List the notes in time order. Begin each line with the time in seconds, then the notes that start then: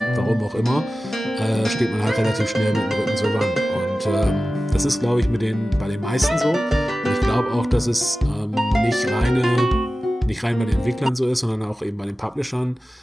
Already playing: B3 D4 D5
0.06 B2
0.25 C3
0.55 G3
0.65 A#3
0.75 E3 C4
1.04 G3
1.12 A#3
1.24 G2 C4
1.54 G3
1.65 A#3
1.75 E3
2.05 E4 C5
2.24 C3 A#4
2.40 C5
2.55 A#3 C5
2.73 E3 C4 A#4
2.91 C5
3.06 A#3 C5
3.24 G2 C4 A#4
3.41 C5
3.56 A#3 C5
3.75 E3
4.05 E4
4.23 G2 D3 G3 D4 F4, kick
4.55 G3
4.72 D3 D4, kick
5.02 G3
5.22 G2 D4, kick
5.53 G3
5.72 D3, kick
6.03 F4
6.20 G2 B4 E5, kick
6.40 B4 E5
6.53 B3 A#4 D5
6.71 D3 D4 A#4 D5, kick
6.88 G4 B4
7.03 B3 G4 B4
7.22 G2 D4 G4, kick
7.53 B3
7.72 D3, kick
8.01 F4
8.21 D3, kick
8.53 C4
8.57 A#5
8.71 A3 F#4 F5, kick
8.92 D5
9.03 C4
9.07 C5
9.21 A2 F#4 A#4, kick
9.43 F4
9.54 C4
9.58 F#4
9.71 A3, kick
10.03 F#4
10.21 C3, kick
10.52 A#3
10.72 E3 C4, kick
11.04 A#3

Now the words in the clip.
warum auch immer, äh, steht man halt relativ schnell mit dem Rücken zur Wand. Und ähm, das ist, glaube ich, mit den, bei den meisten so. Und ich glaube auch, dass es ähm, nicht reine, nicht rein bei den Entwicklern so ist, sondern auch eben bei den Publishern